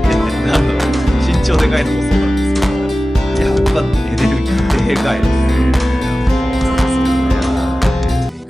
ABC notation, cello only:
X:1
M:4/4
L:1/8
Q:"Swing 16ths" 1/4=116
K:C
V:1 name="Cello"
E D2 C2 B,2 D- | D3 z4 z | A, G,2 A,2 C B,2 | C6 z2 |]